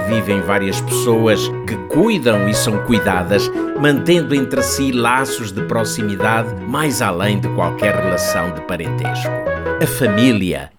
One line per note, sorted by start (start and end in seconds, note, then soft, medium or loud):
0.01 0.17 F#2 medium
0.08 0.22 D#4 medium
0.08 0.22 F#4 medium
0.08 0.22 B4 medium
0.08 0.30 C#5 medium
0.29 0.37 D#4 medium
0.29 0.37 F#4 medium
0.29 0.50 B4 medium
0.29 0.37 B4 medium
0.39 0.59 D#4 medium
0.39 0.59 F#4 medium
0.39 0.59 G#4 medium
0.51 0.72 B4 medium
0.70 1.19 B2 medium
0.70 0.84 D#4 medium
0.70 0.84 F#4 medium
0.70 0.90 G#4 medium
0.70 0.84 B4 medium
0.90 1.03 D#4 medium
0.90 1.04 F#4 medium
0.90 1.13 F#4 medium
0.90 1.04 B4 medium
1.11 1.30 D#4 medium
1.11 1.33 D#4 medium
1.11 1.30 F#4 medium
1.11 1.31 G#4 medium
1.31 1.57 B1 medium
1.31 1.51 F#4 medium
1.43 1.49 D#4 medium
1.43 1.49 F#4 medium
1.43 1.49 B4 medium
1.52 1.65 D#4 medium
1.52 1.65 F#4 medium
1.52 1.66 B4 medium
1.64 1.80 F#2 loud
1.71 1.85 D#4 medium
1.71 1.85 F#4 medium
1.71 1.86 B4 medium
1.92 1.99 D#4 medium
1.92 1.99 F#4 medium
1.92 2.00 B4 medium
2.03 2.22 D#4 medium
2.03 2.22 F#4 medium
2.03 2.22 B4 medium
2.32 2.82 B2 medium
2.32 2.46 D#4 medium
2.32 2.46 F#4 medium
2.32 2.46 B4 medium
2.32 2.55 D#5 medium
2.52 2.66 D#4 medium
2.52 2.66 F#4 medium
2.52 2.67 B4 medium
2.52 2.75 C#5 medium
2.73 2.92 D#4 medium
2.73 2.93 F#4 medium
2.73 2.93 B4 medium
2.94 3.20 E2 medium
2.94 3.15 B4 loud
3.05 3.11 E4 medium
3.05 3.11 G#4 medium
3.05 3.12 B4 medium
3.13 3.28 E4 medium
3.13 3.35 G#4 medium
3.13 3.28 G#4 medium
3.13 3.28 B4 medium
3.27 3.42 B1 loud
3.35 3.48 E4 medium
3.35 3.54 F#4 medium
3.35 3.49 G#4 medium
3.35 3.49 B4 medium
3.55 3.74 E4 medium
3.55 3.62 E4 medium
3.55 3.63 G#4 medium
3.55 3.63 B4 medium
3.67 3.85 E4 medium
3.67 3.85 G#4 medium
3.67 3.86 C#5 medium
3.75 3.85 G#4 medium
3.96 4.45 E3 medium
3.96 4.09 E4 medium
3.96 4.10 G#4 medium
3.96 4.10 B4 medium
4.16 4.29 E4 medium
4.16 4.29 G#4 medium
4.16 4.30 B4 medium
4.36 4.55 E4 medium
4.36 4.55 G#4 medium
4.36 4.55 B4 medium
4.57 4.83 E2 medium
4.57 5.14 C#5 loud
4.67 4.74 E4 medium
4.67 4.74 G#4 medium
4.67 4.74 B4 medium
4.76 4.90 E4 medium
4.76 4.90 G#4 medium
4.76 4.90 B4 medium
4.89 5.05 B1 loud
4.96 5.10 E4 medium
4.96 5.10 G#4 medium
4.96 5.11 B4 medium
5.16 5.24 E4 medium
5.16 5.24 G#4 medium
5.16 5.25 B4 medium
5.28 5.47 E4 medium
5.28 5.47 G#4 medium
5.28 5.47 B4 medium
5.58 6.07 E3 medium
5.58 5.72 E4 medium
5.58 5.72 G#4 medium
5.58 5.72 B4 medium
5.78 5.92 E4 medium
5.78 5.92 G#4 medium
5.78 5.92 B4 medium
5.99 6.18 E4 medium
5.99 6.18 G#4 medium
5.99 6.19 B4 medium
6.20 6.45 B1 medium
6.20 6.77 B4 loud
6.31 6.37 D#4 medium
6.31 6.37 F#4 medium
6.31 6.37 B4 medium
6.40 6.53 D#4 medium
6.40 6.53 F#4 medium
6.40 6.54 B4 medium
6.52 6.68 F#2 loud
6.60 6.73 D#4 medium
6.60 6.74 F#4 medium
6.60 6.74 B4 medium
6.81 6.88 D#4 medium
6.81 6.88 F#4 medium
6.81 6.89 B4 medium
6.91 7.10 D#4 medium
6.91 7.10 F#4 medium
6.91 7.11 B4 medium
7.22 7.70 B2 medium
7.22 7.35 D#4 medium
7.22 7.35 F#4 medium
7.22 7.36 B4 medium
7.43 7.56 D#4 medium
7.43 7.56 F#4 medium
7.43 7.56 B4 medium
7.63 7.81 D#4 medium
7.63 7.82 F#4 medium
7.63 7.82 B4 medium
7.82 8.08 B1 medium
7.82 7.89 D#5 loud
7.90 7.96 D#5 medium
7.94 8.00 D#4 medium
7.94 8.00 F#4 medium
7.94 8.00 B4 medium
7.94 8.04 D#5 medium
8.04 8.17 D#4 medium
8.04 8.17 F#4 medium
8.04 8.17 B4 medium
8.04 8.12 D#5 medium
8.13 8.31 F#2 medium
8.13 8.19 D#5 medium
8.21 8.37 D#4 medium
8.21 8.37 F#4 medium
8.21 8.27 D#5 medium
8.25 8.37 C#5 medium
8.25 8.36 D#5 medium
8.44 8.51 D#4 medium
8.44 8.51 F#4 medium
8.44 8.51 B4 medium
8.55 8.73 D#4 medium
8.55 8.74 F#4 medium
8.55 8.74 B4 medium
8.84 9.33 B2 medium
8.84 8.97 D#4 medium
8.84 8.98 F#4 medium
8.84 8.98 B4 medium
9.05 9.18 D#4 medium
9.05 9.18 F#4 medium
9.05 9.19 B4 medium
9.05 9.24 F#5 medium
9.25 9.44 D#4 medium
9.25 9.44 F#4 medium
9.25 9.44 B4 medium
9.25 9.34 D#5 medium
9.46 9.71 E2 medium
9.46 9.65 C#5 medium
9.56 9.62 E4 medium
9.56 9.62 G#4 medium
9.56 9.62 B4 medium
9.66 9.79 E4 medium
9.66 9.79 G#4 medium
9.66 10.08 B4 medium
9.66 9.79 B4 medium
9.78 9.94 B1 loud
9.85 9.99 E4 medium
9.85 9.99 G#4 medium
9.85 9.99 B4 medium
10.06 10.13 E4 medium
10.06 10.13 G#4 medium
10.06 10.14 B4 medium
10.06 10.37 D#5 loud
10.16 10.35 E4 medium
10.16 10.36 G#4 medium
10.16 10.36 B4 medium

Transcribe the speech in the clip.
vivem várias pessoas que cuidam e são cuidadas, mantendo entre si laços de proximidade mais além de qualquer relação de parentesco. A família